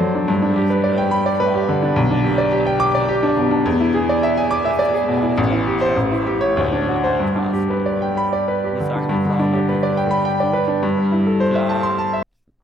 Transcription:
0.00 0.24 F#2 medium
0.00 0.23 F#3 medium
0.00 0.15 D4 soft
0.00 0.32 A4 medium
0.00 0.31 C5 medium
0.00 0.32 D5 medium
0.00 0.31 A5 medium
0.00 0.31 C6 medium
0.15 0.29 D4 soft
0.28 1.92 G2 medium
0.42 0.65 D4 medium
0.56 0.79 G4 medium
0.70 0.93 B4 medium
0.84 1.06 D5 medium
0.98 1.20 G5 medium
1.11 1.34 B5 medium
1.26 1.49 D5 medium
1.40 1.63 B4 medium
1.54 1.77 G4 medium
1.69 1.91 D3 medium
1.82 1.97 D4 medium
1.96 3.62 B1 medium
2.11 2.33 D4 medium
2.24 2.47 G4 medium
2.38 2.61 D5 medium
2.52 2.75 G4 medium
2.66 2.89 G5 medium
2.80 3.03 D6 loud
2.95 3.18 D5 medium
3.09 3.32 G4 medium
3.23 3.46 D4 medium
3.37 3.60 B2 medium
3.51 3.66 D4 medium
3.66 5.34 E2 medium
3.80 4.03 E4 medium
3.94 4.17 G#4 medium
4.09 4.32 D5 medium
4.23 4.46 E5 medium
4.37 4.60 G#5 medium
4.51 4.74 D6 medium
4.65 4.88 E5 medium
4.79 5.02 D5 medium
4.93 5.17 G#4 medium
5.08 5.32 B2 medium
5.22 5.37 E4 medium
5.38 5.95 A1 medium
5.51 5.75 E4 medium
5.67 5.91 G4 medium
5.81 5.96 C5 medium
5.96 6.55 A1 medium
6.11 6.36 E4 medium
6.26 6.51 G4 medium
6.41 6.57 C#5 medium
6.57 7.18 D2 medium
6.72 6.98 D4 medium
6.88 7.14 F#4 medium
7.04 7.20 C5 medium
7.20 9.07 G2 medium
7.36 7.63 D4 soft
7.53 7.79 G4 medium
7.70 7.95 B4 soft
7.86 8.11 D5 soft
8.02 8.27 G5 soft
8.17 8.42 B5 medium
8.33 8.58 D5 medium
8.48 8.74 B4 medium
8.64 8.90 G4 soft
8.80 9.05 D3 soft
8.95 9.11 D4 soft
9.09 10.79 G2 medium
9.25 9.48 D3 soft
9.39 9.63 D4 medium
9.53 9.77 G4 medium
9.69 9.92 B4 medium
9.83 10.06 D5 medium
9.97 10.20 G5 medium
10.11 10.34 B5 medium
10.25 10.48 G5 medium
10.40 10.63 D5 medium
10.53 10.77 B4 medium
10.68 10.83 D4 soft
10.83 12.23 G2 medium
10.97 11.20 G3 medium
11.12 11.35 E4 medium
11.26 11.49 A4 medium
11.40 11.64 C5 medium
11.55 11.78 E5 medium
11.69 11.93 A5 medium
11.83 12.07 C6 medium
11.99 12.21 A5 medium
12.13 12.23 E5 medium

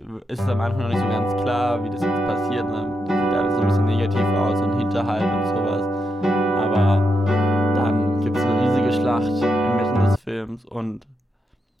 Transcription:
0.38 3.60 G2 soft
0.92 2.00 G3 soft
0.92 2.01 D4 soft
0.92 2.01 F#4 soft
0.92 2.01 B4 soft
2.01 3.07 G3 soft
2.01 3.08 D4 soft
2.01 3.08 F#4 soft
2.01 3.09 B4 soft
3.08 4.13 G3 soft
3.08 4.14 D4 soft
3.08 4.14 F#4 soft
3.08 4.15 B4 soft
3.61 6.74 G2 soft
4.14 5.19 G3 soft
4.14 5.18 D4 soft
4.14 5.19 F#4 soft
4.14 5.20 B4 soft
5.19 6.22 G3 soft
5.19 6.22 D4 soft
5.19 6.23 F#4 soft
5.19 6.23 B4 soft
6.23 10.13 G3 soft
6.23 7.26 D4 soft
6.23 7.27 F#4 soft
6.23 7.27 B4 soft
6.75 9.94 G2 soft
7.26 8.33 A3 soft
7.26 8.34 D4 soft
7.26 8.34 F#4 soft
7.31 8.34 B4 soft
8.34 9.40 A3 soft
8.34 9.40 D4 soft
8.34 9.41 F#4 soft
8.34 9.41 B4 soft
9.41 10.16 A3 soft
9.41 10.16 D4 soft
9.41 10.16 F#4 soft
9.41 10.16 B4 soft
9.95 10.16 G2 soft

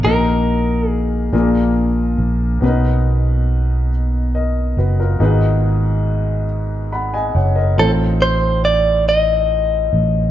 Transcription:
0.03 1.29 A#1 medium
0.03 1.29 A#2 soft
0.03 1.31 A#3 soft
0.03 1.33 D#4 soft
0.03 1.33 F#4 soft
0.03 1.32 A#4 soft
0.03 0.90 A#4 medium
0.03 1.33 D#5 medium
0.90 1.29 G#4 medium
1.32 2.15 A#1 medium
1.32 2.58 A#2 medium
1.32 2.62 A#3 medium
1.32 2.62 D4 medium
1.32 2.62 F4 medium
1.32 2.62 G#4 medium
1.32 2.62 A#4 medium
2.18 2.58 A#1 medium
2.61 4.73 B1 medium
2.61 3.87 B2 medium
2.61 5.15 B3 medium
2.61 2.68 C#4 soft
2.61 3.88 F#4 medium
2.61 3.89 A#4 medium
2.61 3.89 B4 medium
2.68 5.18 D#4 medium
4.35 4.75 A#4 soft
4.35 4.75 D#5 soft
4.77 5.17 F#1 medium
4.77 4.98 F#4 soft
4.77 4.98 B4 medium
5.00 5.40 F4 soft
5.00 5.40 A#4 soft
5.19 7.31 G#1 medium
5.19 6.45 G#2 medium
5.19 7.74 B3 medium
5.19 7.74 D#4 medium
5.19 7.75 F#4 medium
5.19 7.75 G#4 medium
5.19 6.90 B4 medium
6.92 7.13 F#5 soft
6.92 7.13 B5 medium
7.14 7.34 D#5 soft
7.14 7.34 G#5 medium
7.35 7.75 F#1 medium
7.35 7.56 C#5 soft
7.35 7.55 F#5 soft
7.55 7.97 A#4 soft
7.55 7.97 D#5 soft
7.76 9.89 A1 medium
7.76 9.03 A2 soft
7.76 10.30 C4 medium
7.76 10.30 D#4 soft
7.76 10.30 F4 soft
7.76 10.30 A4 soft
7.76 7.91 A4 medium
7.76 10.30 C5 medium
8.22 8.64 C5 medium
8.65 9.05 D5 medium
9.09 10.30 D#5 medium
9.93 10.30 A1 medium

